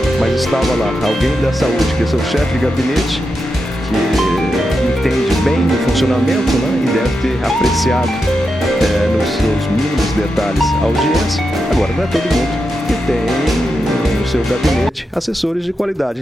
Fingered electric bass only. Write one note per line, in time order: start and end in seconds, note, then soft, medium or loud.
0.03 0.46 F1 medium
0.62 1.04 A1 medium
1.20 1.62 C2 medium
1.79 2.21 D#2 medium
2.37 2.79 F1 medium
2.96 3.38 A1 medium
3.54 3.97 A#1 medium
4.13 4.55 A1 medium
4.71 5.14 C2 medium
5.30 5.72 E2 medium
5.88 6.30 G2 medium
6.47 6.89 A#2 medium
7.05 7.47 C2 medium
7.64 8.06 E2 medium
8.22 8.64 F2 medium
8.81 9.23 E2 medium
9.39 9.81 G1 medium
9.98 10.39 B1 medium
10.56 10.98 D2 medium
11.14 11.56 F2 medium
11.72 12.14 F1 medium
12.31 12.72 A1 medium
12.89 13.31 A#1 loud
13.47 13.89 A1 medium
14.05 14.47 C2 loud
14.63 14.89 E2 medium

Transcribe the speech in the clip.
mas estava lá alguém da saúde, que é seu chefe de gabinete, que eh, entende bem do funcionamento né, e deve ter apreciado eh, nos seus mínimos detalhes a audiência. Agora, não é todo mundo que tem no seu gabinete assessores de qualidade.